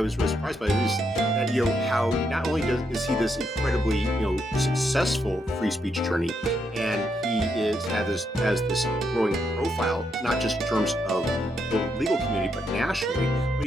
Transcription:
0.00 0.19 A#1 medium
0.19 0.48 D#2 loud
0.19 0.32 D#3 medium
0.19 0.31 G3 medium
0.19 0.32 A#3 medium
0.19 0.32 D4 medium
0.19 0.32 G4 loud
0.51 muted upright bass stroke soft
0.67 1.14 G2 medium
0.67 0.89 D3 medium
0.67 0.89 F3 medium
0.67 0.90 A#3 medium
0.67 0.90 D4 medium
0.67 0.90 G4 medium
0.67 0.98 G5 loud
0.99 1.16 E5 medium
1.15 1.62 A2 medium
1.15 1.27 D3 medium
1.15 1.27 F3 medium
1.15 1.27 A#3 medium
1.15 1.28 D4 medium
1.15 1.28 G4 medium
1.15 1.47 F5 loud
1.47 1.64 D#5 medium
1.62 2.10 G2 medium
1.62 1.85 C3 medium
1.62 1.85 G3 medium
1.62 1.85 A#3 medium
1.62 1.85 E4 medium
1.62 1.85 G4 medium
1.62 2.48 E5 medium
2.11 2.58 E2 loud
2.11 2.23 C3 medium
2.11 2.23 G3 medium
2.11 2.23 A#3 medium
2.11 2.23 E4 medium
2.11 2.24 G4 loud
2.45 2.50 G4 medium
2.58 3.36 F1 medium
2.58 2.81 F3 medium
2.58 2.81 C4 medium
2.58 2.81 E4 medium
2.58 2.70 F4 medium
2.58 2.81 A4 medium
2.94 3.40 D5 medium
3.07 3.19 F3 medium
3.07 3.19 C4 medium
3.07 3.19 E4 medium
3.07 3.19 A4 medium
3.40 3.56 C5 medium
3.56 4.32 C2 medium
3.56 3.77 F3 medium
3.56 3.77 C4 medium
3.56 3.78 E4 medium
3.56 3.78 A4 medium
3.56 3.88 C5 medium
3.91 4.37 A4 medium
4.04 4.15 F3 medium
4.04 4.16 C4 medium
4.04 4.16 E4 medium
4.04 4.16 A4 medium
4.38 4.54 A4 medium
4.52 5.28 C2 medium
4.52 4.74 C3 medium
4.52 4.74 G3 medium
4.52 4.74 A#3 medium
4.52 4.74 D#4 medium
4.52 4.74 G4 medium
4.52 5.93 G4 medium
5.00 5.11 C3 medium
5.00 5.11 G3 medium
5.00 5.11 A#3 medium
5.00 5.12 D#4 medium
5.00 5.12 G4 medium
5.47 6.24 F2 medium
5.47 5.69 F3 medium
5.47 5.69 C4 medium
5.47 5.70 D#4 medium
5.47 5.70 A4 medium
5.96 6.07 F3 medium
5.96 6.07 C4 medium
5.96 6.07 D#4 medium
5.96 6.08 A4 medium
6.28 6.45 C5 medium
6.43 7.20 A#1 medium
6.43 6.65 D3 medium
6.43 6.65 F3 medium
6.43 6.65 A#3 medium
6.43 6.66 D4 medium
6.43 6.65 G4 medium
6.43 6.54 A#4 medium
6.76 7.23 D5 medium
6.92 7.03 D3 medium
6.92 7.03 F3 medium
6.92 7.03 A#3 medium
6.92 7.04 D4 medium
6.92 7.04 G4 medium
7.23 7.40 F5 medium
7.39 8.16 F2 medium
7.39 7.61 D3 medium
7.39 7.61 F3 medium
7.39 7.61 A#3 medium
7.39 7.61 D4 medium
7.39 7.61 G4 medium
7.39 7.72 E5 medium
7.73 7.84 D5 medium
7.84 7.98 D3 medium
7.84 7.98 F3 medium
7.84 7.98 A#3 medium
7.84 7.98 D4 medium
7.84 7.99 G4 medium
7.84 7.88 A#4 medium
7.90 8.33 C5 medium
8.35 9.12 B1 medium
8.35 8.57 B2 medium
8.35 8.57 F3 medium
8.35 8.57 A3 medium
8.35 8.57 D4 medium
8.35 8.57 A4 medium
8.35 8.69 B4 medium
8.69 8.98 A4 medium
8.83 8.95 B2 medium
8.83 8.95 F3 medium
8.83 8.95 A3 medium
8.83 8.95 D4 medium
8.83 8.95 A4 medium
9.01 9.33 G4 medium
9.31 10.08 E2 medium
9.31 9.53 E3 medium
9.31 9.53 B3 medium
9.31 9.53 D4 medium
9.31 9.53 G#4 medium
9.31 9.64 G#4 medium
9.65 9.79 A4 medium
9.78 9.90 E3 medium
9.78 9.90 B3 medium
9.78 9.90 D4 medium
9.78 9.91 G#4 medium
9.82 9.90 B4 medium
10.13 10.18 F#5 medium
10.27 11.04 A1 medium
10.27 10.49 E3 medium
10.27 10.49 G3 medium
10.27 10.49 C4 medium
10.27 10.49 E4 medium
10.27 10.49 A4 medium
10.31 10.60 E5 medium
10.60 11.08 D5 medium
10.75 10.86 E3 medium
10.75 10.86 G3 medium
10.75 10.87 C4 medium
10.75 10.87 E4 medium
10.75 10.87 A4 medium
11.09 11.25 E5 medium
11.23 12.00 E1 medium
11.23 11.45 E3 medium
11.23 11.45 G3 medium
11.23 11.45 C4 medium
11.23 11.45 E4 medium
11.23 11.45 A4 medium
11.23 11.35 D5 medium
11.57 12.00 C5 medium
11.71 11.82 E3 medium
11.71 11.82 G3 medium
11.71 11.83 C4 medium
11.71 11.83 E4 medium
11.71 11.83 A4 medium
12.06 12.41 F5 medium
12.19 12.96 G1 medium
12.19 12.41 D3 medium
12.19 12.41 F3 medium
12.19 12.41 A#3 medium
12.19 12.41 D4 medium
12.19 12.41 G4 medium
12.41 12.52 E5 medium
12.53 13.01 D5 medium
12.67 12.78 D3 medium
12.67 12.78 F3 medium
12.67 12.78 A#3 medium
12.67 12.79 D4 medium
12.67 12.79 G4 medium
13.02 13.64 C5 medium
13.14 13.64 C2 medium
13.14 13.36 C3 medium
13.14 13.36 G3 medium
13.14 13.36 A#3 medium
13.14 13.37 E4 medium
13.14 13.37 G4 medium

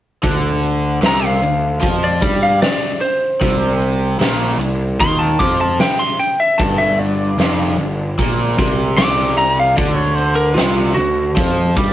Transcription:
0.23 0.99 D2 medium
0.23 1.01 D3 medium
0.23 kick medium
0.23 open hi-hat medium
0.63 open hi-hat soft
1.01 1.39 C2 medium
1.01 1.41 C3 medium
1.01 snare medium
1.01 open hi-hat medium
1.06 1.25 A#5 medium
1.25 2.01 F5 medium
1.41 1.79 D2 medium
1.41 1.74 D3 medium
1.41 open hi-hat soft
1.81 2.20 F2 medium
1.81 2.20 F3 medium
1.81 kick medium
1.81 open hi-hat medium
2.04 2.42 D5 medium
2.21 2.59 G2 medium
2.21 2.60 G3 medium
2.21 kick medium
2.21 open hi-hat soft
2.43 2.62 F5 medium
2.62 3.01 D5 medium
2.62 snare loud
2.62 open hi-hat medium
3.01 4.57 C5 medium
3.01 open hi-hat soft
3.41 4.17 C2 medium
3.41 4.19 C3 medium
3.41 kick medium
3.41 open hi-hat medium
3.82 open hi-hat soft
4.19 4.57 A#1 medium
4.19 4.59 A#2 medium
4.19 snare medium
4.19 open hi-hat medium
4.58 4.96 C2 medium
4.58 4.92 C3 medium
4.58 open hi-hat soft
4.99 5.37 D#2 medium
4.99 5.39 D#3 medium
4.99 5.20 C6 medium
4.99 kick medium
4.99 open hi-hat medium
5.19 5.39 A5 medium
5.39 5.77 F2 medium
5.39 5.79 F3 medium
5.39 5.59 D6 medium
5.39 kick medium
5.39 open hi-hat soft
5.61 5.80 A5 medium
5.79 6.00 G5 medium
5.79 snare medium
5.79 open hi-hat medium
5.99 6.19 C6 medium
6.20 6.39 G5 medium
6.20 open hi-hat soft
6.40 6.59 E5 medium
6.58 7.35 G1 medium
6.58 7.38 G2 loud
6.58 6.78 A5 medium
6.58 kick medium
6.58 open hi-hat medium
6.78 6.99 E5 medium
6.99 8.55 D5 medium
6.99 open hi-hat soft
7.37 7.75 F1 medium
7.37 7.78 F2 medium
7.37 snare medium
7.37 open hi-hat medium
7.78 8.16 G1 medium
7.78 8.11 G2 medium
7.78 open hi-hat soft
8.18 8.56 A#1 medium
8.18 8.58 A#2 medium
8.18 kick medium
8.18 open hi-hat medium
8.58 8.96 C2 medium
8.58 8.97 C3 medium
8.58 kick medium
8.58 open hi-hat soft
8.97 9.74 C2 medium
8.97 9.77 C3 medium
8.97 9.37 D6 medium
8.97 snare loud
8.97 open hi-hat medium
9.38 9.58 A#5 medium
9.38 open hi-hat soft
9.60 9.77 F5 medium
9.77 10.53 D2 medium
9.77 10.56 D3 medium
9.77 9.94 D5 medium
9.77 kick medium
9.77 open hi-hat medium
9.94 10.15 C#5 medium
10.15 10.36 C5 medium
10.15 open hi-hat soft
10.35 10.56 A#4 medium
10.54 10.93 C2 medium
10.54 10.96 C3 medium
10.54 10.94 F4 medium
10.54 snare loud
10.54 open hi-hat medium
10.94 11.34 D2 medium
10.94 11.30 D3 medium
10.94 11.35 F#4 medium
10.94 open hi-hat soft
11.36 11.74 F2 medium
11.36 11.75 F3 medium
11.36 kick medium
11.36 open hi-hat medium
11.77 11.93 G2 medium
11.77 11.93 G3 medium
11.77 kick medium
11.77 open hi-hat soft

